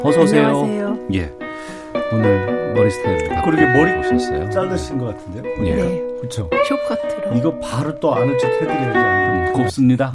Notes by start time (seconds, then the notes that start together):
0.06 B2 D#4 F#4 B4
0.87 B3
1.41 D#4
1.68 F#3
1.95 D5
2.19 F#4
2.23 B4
2.48 B3 D5
2.76 B4
3.04 A4
3.29 B2 G4
3.57 F#4
3.83 D#4
4.10 B3
4.61 D#4
4.91 F#3
5.44 B4
5.71 B3
6.51 B2 D5
7.03 D#4
7.31 B3
8.13 F#3 B4
8.42 A4
8.66 D#4 G4
8.94 B3 F#4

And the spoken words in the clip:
어서 오세요. 안녕하세요. 예. 오늘 머리 스타일을 좀 바꾸고 그러게 머리 오셨어요. 자르신 것 같은데요. 예. 네. 그렇죠. 쇼커트로. 이거 바로 또 아는 척 해드려야지 안 음, 그러면 곱습니다.